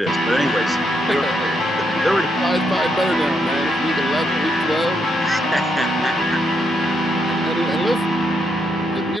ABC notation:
X:1
M:4/4
L:1/8
Q:1/4=157
K:Em
V:1 name="Distorted electric guitar" clef=bass
[E,G,B,E]2 [E,G,B,E] [E,G,B,E] [E,G,B,E]2 [E,G,B,E] [E,G,B,E] | [A,,E,A,CE]2 [A,,E,A,CE] [A,,E,A,CE] [B,,^D,F,B,^D]2 [B,,D,F,B,D] [B,,D,F,B,D] | [E,G,B,E]2 [E,G,B,E] [E,G,B,E] [E,G,B,E]2 [E,G,B,E] [E,G,B,E] | [A,,E,A,CE]2 [A,,E,A,CE] [A,,E,A,CE] [B,,^D,F,B,^D]2 [B,,D,F,B,D] [B,,D,F,B,D] |
[E,G,B,E]8- | [E,G,B,E]8 |]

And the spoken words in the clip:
is, but anyways, they were. they were it's probably better now, man. It's week eleven, week twelve, and, and and listen, if you